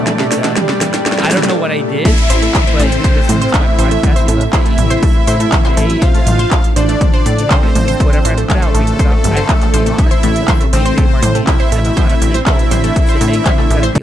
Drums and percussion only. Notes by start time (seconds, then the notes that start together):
0.07 snare, closed hi-hat
0.19 snare
0.32 snare, open hi-hat
0.44 snare, closed hi-hat
0.56 snare, closed hi-hat, mid tom
0.69 snare
0.81 snare, open hi-hat
0.94 snare, closed hi-hat
1.06 snare, closed hi-hat
1.12 snare
1.18 snare
1.25 snare
1.31 snare, mid tom, open hi-hat
1.37 snare
1.43 snare, closed hi-hat
1.49 snare
2.05 kick, closed hi-hat
2.18 closed hi-hat
2.30 open hi-hat
2.42 closed hi-hat
2.55 kick, clap, closed hi-hat, mid tom
2.67 closed hi-hat
2.80 open hi-hat
2.92 closed hi-hat
3.04 kick, closed hi-hat
3.29 mid tom, open hi-hat
3.42 closed hi-hat
3.54 kick, clap, closed hi-hat
3.79 open hi-hat
3.91 closed hi-hat
4.03 kick, closed hi-hat, mid tom
4.16 closed hi-hat
4.28 open hi-hat
4.41 closed hi-hat
4.53 kick, clap, closed hi-hat
4.66 closed hi-hat
4.78 mid tom, open hi-hat
4.90 closed hi-hat
5.03 kick, closed hi-hat
5.28 open hi-hat
5.40 closed hi-hat
5.52 kick, clap, closed hi-hat, mid tom
5.65 clap
5.77 open hi-hat
5.90 closed hi-hat
6.02 kick, closed hi-hat
6.15 closed hi-hat
6.27 mid tom, open hi-hat
6.39 closed hi-hat
6.51 kick, clap, closed hi-hat
6.64 closed hi-hat
6.76 open hi-hat
6.89 closed hi-hat
7.01 kick, closed hi-hat, mid tom
7.26 open hi-hat
7.38 closed hi-hat
7.51 kick, clap, closed hi-hat
7.75 mid tom, open hi-hat
7.88 closed hi-hat
8.00 kick, closed hi-hat
8.13 closed hi-hat
8.25 open hi-hat
8.38 closed hi-hat
8.50 kick, clap, closed hi-hat, mid tom
8.62 closed hi-hat
8.75 open hi-hat
8.87 closed hi-hat
8.99 kick, closed hi-hat
9.24 mid tom, open hi-hat
9.37 closed hi-hat
9.49 kick, clap, closed hi-hat
9.61 clap, closed hi-hat
9.74 open hi-hat
9.86 closed hi-hat
9.98 kick, closed hi-hat
10.11 closed hi-hat
10.23 open hi-hat
10.36 closed hi-hat
10.48 kick, clap, closed hi-hat, mid tom
10.61 closed hi-hat
10.73 open hi-hat
10.86 closed hi-hat
10.98 kick, closed hi-hat
11.23 mid tom, open hi-hat
11.35 closed hi-hat
11.47 kick, clap, closed hi-hat
11.72 open hi-hat
11.85 closed hi-hat
11.97 kick, closed hi-hat, mid tom
12.10 closed hi-hat
12.22 open hi-hat
12.34 closed hi-hat
12.46 kick, clap, closed hi-hat
12.59 closed hi-hat
12.71 mid tom, open hi-hat
12.84 closed hi-hat
12.96 kick, closed hi-hat
13.21 open hi-hat
13.33 closed hi-hat
13.46 kick, clap, closed hi-hat, mid tom
13.58 clap
13.71 open hi-hat
13.83 closed hi-hat